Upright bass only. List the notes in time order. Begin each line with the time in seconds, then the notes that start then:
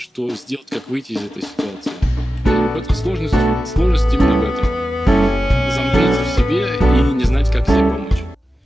2.03 B1
2.90 A1
3.33 B1
3.76 A1
4.21 C#2
4.64 E2
5.07 F#1
5.51 B1
6.38 A1
6.81 B1
7.24 A1
7.69 C#2
8.11 E2